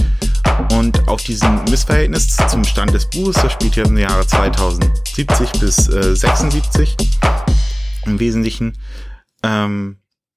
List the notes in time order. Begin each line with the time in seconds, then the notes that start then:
Already playing: F1
0.22 F1, open hi-hat, shaker
0.35 closed hi-hat, shaker
0.46 kick, clap, closed hi-hat, shaker
0.59 G#1
0.70 open hi-hat, shaker
0.83 closed hi-hat, shaker
0.94 C2, kick, cross-stick, closed hi-hat, shaker
1.07 F1, shaker
1.19 open hi-hat, shaker
1.32 closed hi-hat, shaker
1.43 D#1, kick, clap, closed hi-hat, shaker
1.56 shaker
1.67 F1, open hi-hat, shaker
1.80 closed hi-hat, shaker
1.91 F1, kick, closed hi-hat, shaker
2.15 F1, open hi-hat, shaker
2.28 closed hi-hat, shaker
2.40 kick, clap, closed hi-hat, shaker
2.53 G#1
2.64 open hi-hat, shaker
2.77 closed hi-hat, shaker
2.88 C2, kick, cross-stick, closed hi-hat, shaker
3.01 F1, shaker
3.12 open hi-hat, shaker
3.25 closed hi-hat, shaker
3.36 D#1, kick, clap, closed hi-hat, shaker
3.50 shaker
3.61 F1, open hi-hat, shaker
3.74 closed hi-hat, shaker
3.85 F1, kick, closed hi-hat, shaker
4.09 F1, open hi-hat, shaker
4.22 closed hi-hat, shaker
4.33 kick, clap, closed hi-hat, shaker
4.46 G#1
4.57 open hi-hat, shaker
4.70 closed hi-hat, shaker
4.81 C2, kick, cross-stick, closed hi-hat, shaker
4.94 F1, shaker
5.06 open hi-hat, shaker
5.19 closed hi-hat, shaker
5.30 D#1, kick, clap, closed hi-hat, shaker
5.44 shaker
5.54 F1, open hi-hat, shaker
5.67 closed hi-hat, shaker
5.78 F1, kick, closed hi-hat, shaker
5.91 closed hi-hat, shaker
6.02 F1, open hi-hat, shaker
6.15 closed hi-hat, shaker
6.27 kick, clap, closed hi-hat, shaker
6.40 G#1, open hi-hat, shaker
6.51 open hi-hat, shaker
6.64 closed hi-hat, shaker
6.75 C2, kick, cross-stick, closed hi-hat, shaker
6.88 F1, shaker
6.99 F1, open hi-hat, shaker
7.12 D#1, closed hi-hat, shaker
7.23 kick, clap, closed hi-hat, shaker
7.37 shaker
7.48 G1, kick, crash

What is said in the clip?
Und auch diesen Missverhältnis zum Stand des Buches, das spielt ja im Jahre 2070 bis äh, 76 im Wesentlichen, ähm,